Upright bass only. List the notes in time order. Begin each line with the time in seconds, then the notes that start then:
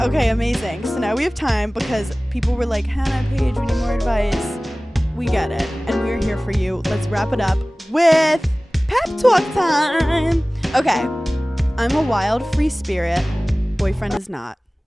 Already playing: G#1
0.54 D#2
1.17 C2
1.80 C2
2.43 C#2
3.06 G#1
3.69 E1
4.32 D2
4.96 D#2
5.59 C#2
6.22 A#1
6.85 G#1
10.01 G#1
10.63 D#2
11.27 C2
11.90 G#1
12.53 C#2
13.17 G#1
13.79 E1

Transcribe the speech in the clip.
Okay, amazing. So now we have time because people were like, Hannah Paige, we need more advice. We get it. And we are here for you. Let's wrap it up with pep talk time. Okay. I'm a wild free spirit. Boyfriend is not.